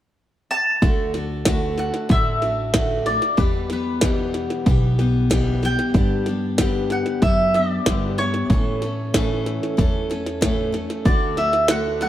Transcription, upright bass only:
0, 0, Header, 1, 2, 480
1, 0, Start_track
1, 0, Key_signature, 2, "major"
1, 0, Tempo, 639659
1, 615, Time_signature, 4, 2, 24, 8
1, 9065, End_track
2, 0, Start_track
2, 0, Title_t, "Upright bass"
2, 0, Program_c, 0, 32
2, 619, Note_on_c, 0, 38, 78
2, 1425, Note_off_c, 0, 38, 0
2, 1576, Note_on_c, 0, 33, 72
2, 2383, Note_off_c, 0, 33, 0
2, 2536, Note_on_c, 0, 40, 78
2, 3344, Note_off_c, 0, 40, 0
2, 3501, Note_on_c, 0, 35, 77
2, 4306, Note_off_c, 0, 35, 0
2, 4462, Note_on_c, 0, 43, 79
2, 5267, Note_off_c, 0, 43, 0
2, 5422, Note_on_c, 0, 42, 78
2, 5828, Note_off_c, 0, 42, 0
2, 5904, Note_on_c, 0, 43, 74
2, 6309, Note_off_c, 0, 43, 0
2, 6380, Note_on_c, 0, 45, 83
2, 7184, Note_off_c, 0, 45, 0
2, 7344, Note_on_c, 0, 40, 71
2, 8146, Note_off_c, 0, 40, 0
2, 8298, Note_on_c, 0, 38, 77
2, 9065, Note_off_c, 0, 38, 0
2, 9065, End_track
0, 0, End_of_file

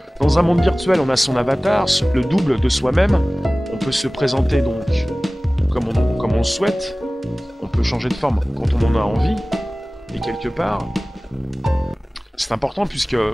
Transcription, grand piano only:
0, 0, Header, 1, 2, 480
1, 0, Start_track
1, 0, Tempo, 714286
1, 154, Time_signature, 4, 2, 24, 8
1, 8023, End_track
2, 0, Start_track
2, 0, Title_t, "Grand piano"
2, 0, Program_c, 0, 0
2, 0, Note_on_c, 0, 76, 77
2, 123, Note_off_c, 0, 76, 0
2, 155, Note_on_c, 0, 63, 65
2, 155, Note_on_c, 0, 70, 89
2, 378, Note_off_c, 0, 63, 0
2, 378, Note_off_c, 0, 70, 0
2, 388, Note_on_c, 0, 58, 53
2, 391, Note_on_c, 0, 77, 117
2, 394, Note_on_c, 0, 59, 48
2, 397, Note_on_c, 0, 68, 76
2, 399, Note_on_c, 0, 66, 58
2, 845, Note_off_c, 0, 77, 0
2, 849, Note_off_c, 0, 68, 0
2, 873, Note_off_c, 0, 66, 0
2, 873, Note_on_c, 0, 75, 87
2, 883, Note_on_c, 0, 66, 73
2, 1097, Note_off_c, 0, 75, 0
2, 1102, Note_off_c, 0, 66, 0
2, 1115, Note_on_c, 0, 73, 91
2, 1129, Note_on_c, 0, 66, 68
2, 1345, Note_off_c, 0, 66, 0
2, 1354, Note_on_c, 0, 71, 81
2, 1362, Note_off_c, 0, 73, 0
2, 1371, Note_on_c, 0, 63, 62
2, 1485, Note_off_c, 0, 71, 0
2, 1493, Note_off_c, 0, 63, 0
2, 1494, Note_on_c, 0, 70, 82
2, 1509, Note_on_c, 0, 61, 55
2, 1810, Note_off_c, 0, 70, 0
2, 1818, Note_off_c, 0, 61, 0
2, 2044, Note_off_c, 0, 58, 0
2, 2047, Note_off_c, 0, 59, 0
2, 2075, Note_on_c, 0, 70, 90
2, 2086, Note_on_c, 0, 61, 71
2, 2304, Note_off_c, 0, 61, 0
2, 2316, Note_on_c, 0, 56, 54
2, 2317, Note_on_c, 0, 76, 105
2, 2318, Note_on_c, 0, 58, 47
2, 2320, Note_on_c, 0, 61, 46
2, 2320, Note_on_c, 0, 64, 57
2, 2322, Note_off_c, 0, 70, 0
2, 2324, Note_on_c, 0, 68, 76
2, 2769, Note_off_c, 0, 76, 0
2, 2772, Note_off_c, 0, 68, 0
2, 2801, Note_on_c, 0, 66, 71
2, 2802, Note_on_c, 0, 75, 89
2, 3008, Note_off_c, 0, 56, 0
2, 3009, Note_off_c, 0, 58, 0
2, 3010, Note_off_c, 0, 61, 0
2, 3010, Note_off_c, 0, 64, 0
2, 3021, Note_off_c, 0, 66, 0
2, 3045, Note_off_c, 0, 75, 0
2, 3047, Note_on_c, 0, 64, 69
2, 3048, Note_on_c, 0, 73, 92
2, 3264, Note_off_c, 0, 64, 0
2, 3288, Note_off_c, 0, 73, 0
2, 3288, Note_on_c, 0, 71, 78
2, 3293, Note_on_c, 0, 63, 59
2, 3415, Note_off_c, 0, 63, 0
2, 3420, Note_on_c, 0, 70, 83
2, 3424, Note_on_c, 0, 61, 56
2, 3425, Note_off_c, 0, 71, 0
2, 3733, Note_off_c, 0, 70, 0
2, 3735, Note_off_c, 0, 61, 0
2, 3995, Note_on_c, 0, 58, 56
2, 4000, Note_on_c, 0, 61, 50
2, 4001, Note_on_c, 0, 63, 63
2, 4003, Note_on_c, 0, 66, 83
2, 4008, Note_on_c, 0, 75, 106
2, 4222, Note_off_c, 0, 66, 0
2, 4239, Note_on_c, 0, 73, 86
2, 4242, Note_on_c, 0, 65, 68
2, 4248, Note_off_c, 0, 75, 0
2, 4460, Note_off_c, 0, 73, 0
2, 4461, Note_off_c, 0, 65, 0
2, 4470, Note_on_c, 0, 73, 92
2, 4477, Note_on_c, 0, 66, 67
2, 4699, Note_off_c, 0, 66, 0
2, 4710, Note_off_c, 0, 61, 0
2, 4710, Note_on_c, 0, 70, 81
2, 4719, Note_off_c, 0, 73, 0
2, 4720, Note_on_c, 0, 61, 64
2, 5405, Note_off_c, 0, 70, 0
2, 5410, Note_off_c, 0, 61, 0
2, 5888, Note_off_c, 0, 58, 0
2, 5891, Note_off_c, 0, 63, 0
2, 5913, Note_on_c, 0, 58, 54
2, 5917, Note_on_c, 0, 62, 48
2, 5920, Note_on_c, 0, 70, 84
2, 5922, Note_on_c, 0, 64, 63
2, 6160, Note_on_c, 0, 78, 86
2, 6164, Note_off_c, 0, 70, 0
2, 6166, Note_on_c, 0, 69, 68
2, 6381, Note_off_c, 0, 78, 0
2, 6383, Note_off_c, 0, 69, 0
2, 6395, Note_on_c, 0, 76, 89
2, 6403, Note_on_c, 0, 67, 69
2, 6852, Note_off_c, 0, 67, 0
2, 6863, Note_on_c, 0, 79, 90
2, 6878, Note_on_c, 0, 70, 73
2, 6889, Note_off_c, 0, 76, 0
2, 7562, Note_off_c, 0, 79, 0
2, 7569, Note_off_c, 0, 70, 0
2, 7807, Note_off_c, 0, 58, 0
2, 7809, Note_off_c, 0, 62, 0
2, 7811, Note_off_c, 0, 64, 0
2, 7824, Note_on_c, 0, 81, 105
2, 7836, Note_on_c, 0, 72, 85
2, 8023, Note_off_c, 0, 72, 0
2, 8023, Note_off_c, 0, 81, 0
2, 8023, End_track
0, 0, End_of_file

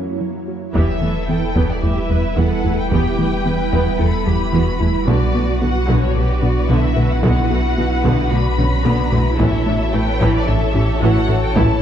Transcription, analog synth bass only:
0, 0, Header, 1, 2, 480
1, 0, Start_track
1, 0, Tempo, 540541
1, 666, Time_signature, 4, 2, 24, 8
1, 10488, End_track
2, 0, Start_track
2, 0, Title_t, "Analog synth bass"
2, 0, Program_c, 0, 38
2, 660, Note_on_c, 0, 40, 68
2, 806, Note_off_c, 0, 40, 0
2, 901, Note_on_c, 0, 52, 47
2, 1047, Note_off_c, 0, 52, 0
2, 1142, Note_on_c, 0, 52, 50
2, 1287, Note_off_c, 0, 52, 0
2, 1380, Note_on_c, 0, 40, 66
2, 1526, Note_off_c, 0, 40, 0
2, 1623, Note_on_c, 0, 40, 55
2, 1768, Note_off_c, 0, 40, 0
2, 1863, Note_on_c, 0, 40, 53
2, 2008, Note_off_c, 0, 40, 0
2, 2103, Note_on_c, 0, 40, 67
2, 2248, Note_off_c, 0, 40, 0
2, 2346, Note_on_c, 0, 40, 53
2, 2490, Note_off_c, 0, 40, 0
2, 2585, Note_on_c, 0, 40, 69
2, 2729, Note_off_c, 0, 40, 0
2, 2829, Note_on_c, 0, 52, 48
2, 2972, Note_off_c, 0, 52, 0
2, 3070, Note_on_c, 0, 52, 50
2, 3213, Note_off_c, 0, 52, 0
2, 3307, Note_on_c, 0, 40, 69
2, 3451, Note_off_c, 0, 40, 0
2, 3547, Note_on_c, 0, 40, 58
2, 3691, Note_off_c, 0, 40, 0
2, 3785, Note_on_c, 0, 40, 49
2, 3929, Note_off_c, 0, 40, 0
2, 4022, Note_on_c, 0, 40, 69
2, 4167, Note_off_c, 0, 40, 0
2, 4266, Note_on_c, 0, 40, 50
2, 4410, Note_off_c, 0, 40, 0
2, 4508, Note_on_c, 0, 47, 68
2, 4651, Note_off_c, 0, 47, 0
2, 4746, Note_on_c, 0, 59, 52
2, 4890, Note_off_c, 0, 59, 0
2, 4988, Note_on_c, 0, 59, 48
2, 5131, Note_off_c, 0, 59, 0
2, 5228, Note_on_c, 0, 47, 74
2, 5372, Note_off_c, 0, 47, 0
2, 5466, Note_on_c, 0, 47, 59
2, 5610, Note_off_c, 0, 47, 0
2, 5706, Note_on_c, 0, 47, 47
2, 5850, Note_off_c, 0, 47, 0
2, 5945, Note_on_c, 0, 47, 73
2, 6089, Note_off_c, 0, 47, 0
2, 6188, Note_on_c, 0, 47, 55
2, 6331, Note_off_c, 0, 47, 0
2, 6429, Note_on_c, 0, 47, 75
2, 6572, Note_off_c, 0, 47, 0
2, 6662, Note_on_c, 0, 59, 48
2, 6807, Note_off_c, 0, 59, 0
2, 6905, Note_on_c, 0, 59, 46
2, 7049, Note_off_c, 0, 59, 0
2, 7142, Note_on_c, 0, 47, 65
2, 7287, Note_off_c, 0, 47, 0
2, 7382, Note_on_c, 0, 47, 68
2, 7527, Note_off_c, 0, 47, 0
2, 7621, Note_on_c, 0, 47, 53
2, 7767, Note_off_c, 0, 47, 0
2, 7865, Note_on_c, 0, 47, 77
2, 8009, Note_off_c, 0, 47, 0
2, 8101, Note_on_c, 0, 47, 56
2, 8247, Note_off_c, 0, 47, 0
2, 8341, Note_on_c, 0, 45, 81
2, 8487, Note_off_c, 0, 45, 0
2, 8578, Note_on_c, 0, 57, 55
2, 8725, Note_off_c, 0, 57, 0
2, 8824, Note_on_c, 0, 57, 50
2, 8969, Note_off_c, 0, 57, 0
2, 9061, Note_on_c, 0, 45, 79
2, 9207, Note_off_c, 0, 45, 0
2, 9305, Note_on_c, 0, 45, 68
2, 9449, Note_off_c, 0, 45, 0
2, 9545, Note_on_c, 0, 45, 54
2, 9689, Note_off_c, 0, 45, 0
2, 9782, Note_on_c, 0, 45, 78
2, 9928, Note_off_c, 0, 45, 0
2, 10022, Note_on_c, 0, 45, 56
2, 10167, Note_off_c, 0, 45, 0
2, 10260, Note_on_c, 0, 45, 79
2, 10406, Note_off_c, 0, 45, 0
2, 10488, End_track
0, 0, End_of_file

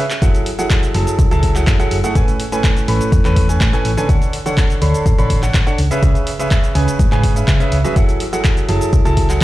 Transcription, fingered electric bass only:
0, 0, Header, 1, 2, 480
1, 0, Start_track
1, 0, Key_signature, 3, "minor"
1, 0, Tempo, 483871
1, 217, Time_signature, 4, 2, 24, 8
1, 9355, End_track
2, 0, Start_track
2, 0, Title_t, "Fingered electric bass"
2, 0, Program_c, 0, 33
2, 217, Note_on_c, 0, 30, 94
2, 320, Note_off_c, 0, 30, 0
2, 938, Note_on_c, 0, 30, 97
2, 1041, Note_off_c, 0, 30, 0
2, 1177, Note_on_c, 0, 37, 91
2, 1280, Note_off_c, 0, 37, 0
2, 1303, Note_on_c, 0, 37, 83
2, 1626, Note_off_c, 0, 37, 0
2, 1657, Note_on_c, 0, 42, 93
2, 1760, Note_off_c, 0, 42, 0
2, 1897, Note_on_c, 0, 30, 88
2, 2000, Note_off_c, 0, 30, 0
2, 2137, Note_on_c, 0, 33, 101
2, 2240, Note_off_c, 0, 33, 0
2, 2858, Note_on_c, 0, 33, 97
2, 2961, Note_off_c, 0, 33, 0
2, 3097, Note_on_c, 0, 40, 89
2, 3200, Note_off_c, 0, 40, 0
2, 3222, Note_on_c, 0, 40, 78
2, 3545, Note_off_c, 0, 40, 0
2, 3577, Note_on_c, 0, 45, 92
2, 3680, Note_off_c, 0, 45, 0
2, 3818, Note_on_c, 0, 33, 94
2, 3920, Note_off_c, 0, 33, 0
2, 4058, Note_on_c, 0, 38, 97
2, 4161, Note_off_c, 0, 38, 0
2, 4777, Note_on_c, 0, 38, 93
2, 4880, Note_off_c, 0, 38, 0
2, 5017, Note_on_c, 0, 33, 96
2, 5120, Note_off_c, 0, 33, 0
2, 5143, Note_on_c, 0, 33, 81
2, 5466, Note_off_c, 0, 33, 0
2, 5497, Note_on_c, 0, 33, 92
2, 5600, Note_off_c, 0, 33, 0
2, 5738, Note_on_c, 0, 37, 88
2, 5841, Note_off_c, 0, 37, 0
2, 5978, Note_on_c, 0, 37, 98
2, 6081, Note_off_c, 0, 37, 0
2, 6698, Note_on_c, 0, 37, 97
2, 6801, Note_off_c, 0, 37, 0
2, 6938, Note_on_c, 0, 44, 90
2, 7041, Note_off_c, 0, 44, 0
2, 7062, Note_on_c, 0, 44, 81
2, 7385, Note_off_c, 0, 44, 0
2, 7418, Note_on_c, 0, 49, 89
2, 7521, Note_off_c, 0, 49, 0
2, 7657, Note_on_c, 0, 37, 88
2, 7760, Note_off_c, 0, 37, 0
2, 7897, Note_on_c, 0, 30, 97
2, 8000, Note_off_c, 0, 30, 0
2, 8618, Note_on_c, 0, 30, 94
2, 8721, Note_off_c, 0, 30, 0
2, 8857, Note_on_c, 0, 37, 91
2, 8960, Note_off_c, 0, 37, 0
2, 8982, Note_on_c, 0, 37, 77
2, 9305, Note_off_c, 0, 37, 0
2, 9355, End_track
0, 0, End_of_file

